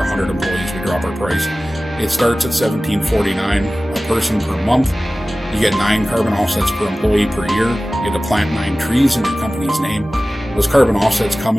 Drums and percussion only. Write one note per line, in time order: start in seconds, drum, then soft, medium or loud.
0.20 floor tom medium
0.42 snare loud
0.42 tambourine loud
0.86 floor tom medium
0.86 tambourine medium
1.31 floor tom loud
1.31 tambourine medium
1.75 tambourine medium
1.97 floor tom medium
2.19 snare loud
2.19 tambourine medium
2.63 tambourine medium
2.85 floor tom medium
3.07 kick loud
3.07 floor tom medium
3.07 tambourine medium
3.51 kick medium
3.74 floor tom medium
3.96 snare loud
3.96 tambourine loud
4.40 floor tom medium
4.40 tambourine medium
4.84 kick loud
4.84 floor tom loud
4.84 tambourine medium
5.28 tambourine medium
5.50 floor tom medium
5.72 snare loud
5.72 tambourine medium
6.17 tambourine medium
6.39 floor tom medium
6.61 kick medium
6.61 floor tom medium
6.61 tambourine medium
7.04 kick medium
7.27 floor tom medium
7.49 snare loud
7.49 tambourine loud
7.93 floor tom medium
7.93 tambourine medium
8.37 floor tom loud
8.37 tambourine medium
8.81 tambourine medium
9.03 floor tom medium
9.25 snare loud
9.25 tambourine medium
9.69 tambourine medium
9.91 floor tom medium
10.13 kick medium
10.13 floor tom medium
10.13 tambourine medium
10.57 kick medium
10.80 floor tom medium
11.02 snare loud
11.02 tambourine loud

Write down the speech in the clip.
a hundred employees, we drop our price. It starts at seventeen forty nine a person per month. You get nine carbon offsets per employee per year. You get to plant nine trees in your company's name. Those carbon offsets come